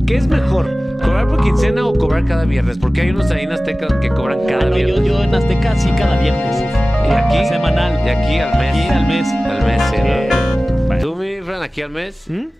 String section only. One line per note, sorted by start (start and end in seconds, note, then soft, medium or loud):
4.94 10.62 G#4 medium
4.94 10.62 A#4 medium
4.94 7.07 C5 medium
4.94 7.07 F5 medium
7.09 7.80 B4 medium
7.09 7.80 D5 medium
7.80 10.63 C5 medium
7.80 10.63 F5 medium